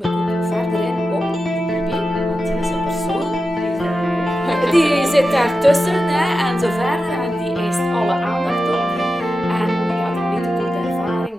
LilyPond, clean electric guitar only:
\new Staff \with { instrumentName = "Clean electric guitar" } { \time 4/4 \key f \major \tempo 4 = 128 <f a'>8 a8 e'8 a'8 e'8 g'16 a'16 e'8 a8 | <f a'>8 a8 e'8 a'8 e'8 g'16 a'16 e'8 a8 | f8 e'8 a'8 d'16 e'16 a8 g'16 a'16 e'8 a8 | f8 e'8 g'16 a'8. a8 a'8 e'8 a8 |
f8 c'8 f'8 c'8 bes8 f'8 c'8 bes8 | f8 c'8 f'8 c'8 bes8 f'8 c'8 f8 | }